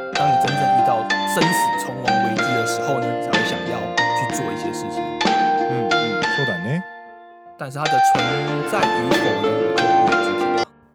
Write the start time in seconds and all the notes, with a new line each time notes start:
Already playing: F2 C4 G4 F5
0.13 F2 G5
0.44 G2 D4 G5, kick, closed hi-hat
0.77 F4, closed hi-hat
1.09 D4 A5, closed hi-hat
1.41 D2 F2 A#5, snare, closed hi-hat
1.73 G2, closed hi-hat
2.05 A2 G3 G5, closed hi-hat
2.36 A#1 A#2 F3 A#3 D4 F5, kick, closed hi-hat
2.40 F4
2.69 F4, closed hi-hat
3.01 D4, closed hi-hat
3.33 F2 F3 A5, snare, closed hi-hat
3.66 F4, closed hi-hat
3.98 A#2 D4 A#5, closed hi-hat
4.30 D#2 D#3 F4, kick, closed hi-hat
4.62 F4, closed hi-hat
4.93 F4, closed hi-hat
5.21 A5
5.25 A#1 A#3 G5, snare
5.57 F4, closed hi-hat
5.89 D#3 F4 F5, closed hi-hat
6.21 A5, kick, crash
7.85 G5
8.14 D2 D3 F3 D4 F4 A4, kick, crash
8.19 F5
8.30 D4 F4 A4
8.47 D4 F4, closed hi-hat
8.62 D4 F4 A4
8.77 F2 F3 A3 D4 F4 A4, kick, closed hi-hat
8.83 A5
9.10 A1 D3 F3 D4 F4 A4 D5, snare, closed hi-hat
9.14 A5
9.25 D4 F4 A4
9.43 A2 F4 A4, closed hi-hat
9.58 D4 F4 A4
9.74 F3 D4 F4 A4 G5, closed hi-hat
10.06 G1 G2 D3 F3 A#3 D4 F4 A#4, kick, closed hi-hat
10.12 F5
10.22 F3 A#3 D4 A#4
10.39 C4 G4, closed hi-hat
10.54 F3 A#3 D4 A#4